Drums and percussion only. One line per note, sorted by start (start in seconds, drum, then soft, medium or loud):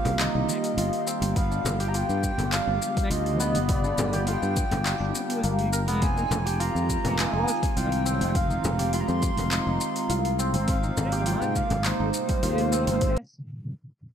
0.05 open hi-hat soft
0.05 frame drum medium
0.05 shaker soft
0.19 clap medium
0.19 open hi-hat medium
0.19 shaker soft
0.49 shaker medium
0.64 open hi-hat soft
0.64 shaker soft
0.78 open hi-hat medium
0.78 shaker soft
0.93 open hi-hat soft
1.07 shaker medium
1.22 open hi-hat soft
1.22 shaker soft
1.36 kick loud
1.36 open hi-hat medium
1.36 shaker soft
1.52 shaker soft
1.65 frame drum loud
1.65 shaker medium
1.80 open hi-hat soft
1.80 shaker soft
1.94 open hi-hat medium
1.94 shaker soft
2.09 shaker soft
2.23 kick medium
2.23 shaker medium
2.38 open hi-hat soft
2.38 frame drum medium
2.38 shaker soft
2.52 clap medium
2.52 open hi-hat medium
2.52 shaker soft
2.82 shaker medium
2.97 kick loud
2.97 open hi-hat soft
2.97 shaker soft
3.11 open hi-hat medium
3.11 shaker soft
3.26 open hi-hat soft
3.40 shaker medium
3.55 open hi-hat soft
3.55 shaker soft
3.69 kick loud
3.69 open hi-hat medium
3.69 shaker soft
3.84 shaker soft
3.98 frame drum loud
3.98 shaker medium
4.13 open hi-hat soft
4.13 shaker soft
4.27 open hi-hat medium
4.27 shaker soft
4.43 shaker soft
4.56 kick loud
4.56 shaker medium
4.71 open hi-hat soft
4.71 frame drum medium
4.71 shaker soft
4.86 clap medium
4.86 open hi-hat medium
4.86 shaker soft
5.15 shaker medium
5.30 open hi-hat soft
5.30 shaker soft
5.44 open hi-hat medium
5.44 shaker soft
5.59 open hi-hat soft
5.73 shaker medium
5.88 open hi-hat soft
5.88 shaker soft
6.02 kick loud
6.02 open hi-hat medium
6.02 shaker soft
6.17 shaker soft
6.31 frame drum loud
6.31 shaker medium
6.47 open hi-hat soft
6.47 shaker soft
6.60 open hi-hat medium
6.60 shaker soft
6.76 shaker soft
6.90 kick medium
6.90 shaker medium
7.05 open hi-hat soft
7.05 frame drum medium
7.05 shaker soft
7.19 clap medium
7.19 open hi-hat medium
7.19 shaker soft
7.48 shaker medium
7.63 kick loud
7.63 open hi-hat soft
7.63 shaker soft
7.77 open hi-hat medium
7.77 shaker soft
7.92 open hi-hat soft
8.06 shaker medium
8.21 open hi-hat soft
8.21 shaker soft
8.35 kick loud
8.35 open hi-hat medium
8.35 shaker soft
8.50 shaker soft
8.64 frame drum medium
8.64 shaker medium
8.79 open hi-hat soft
8.79 shaker soft
8.93 open hi-hat medium
8.93 shaker soft
9.08 shaker soft
9.22 kick loud
9.22 shaker medium
9.37 open hi-hat soft
9.37 frame drum medium
9.37 shaker soft
9.51 clap medium
9.51 open hi-hat medium
9.51 shaker soft
9.81 shaker medium
9.96 open hi-hat soft
9.96 shaker soft
10.10 open hi-hat medium
10.10 shaker soft
10.25 open hi-hat soft
10.39 shaker medium
10.54 open hi-hat soft
10.54 shaker soft
10.68 kick loud
10.68 open hi-hat medium
10.68 shaker soft
10.83 shaker soft
10.97 frame drum medium
10.97 shaker medium
11.12 open hi-hat soft
11.12 shaker soft
11.26 open hi-hat medium
11.26 shaker soft
11.42 shaker soft
11.56 kick medium
11.56 shaker medium
11.70 open hi-hat soft
11.70 frame drum medium
11.70 shaker soft
11.84 clap medium
11.84 open hi-hat medium
11.84 shaker soft
12.14 shaker medium
12.29 kick medium
12.29 open hi-hat soft
12.29 shaker soft
12.43 open hi-hat medium
12.43 shaker soft
12.58 open hi-hat soft
12.72 shaker medium
12.87 open hi-hat soft
12.87 shaker soft
13.01 kick loud
13.01 open hi-hat medium
13.01 shaker soft